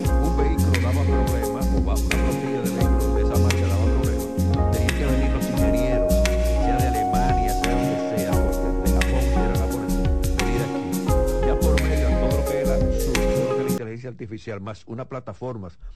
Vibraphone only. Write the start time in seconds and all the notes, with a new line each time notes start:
5.58 D#5
5.93 D#5
6.62 F#5
6.96 F#5
7.66 D#5
8.35 C#5
11.09 C5
12.26 C#5
12.48 C5
12.94 A#4
13.18 C5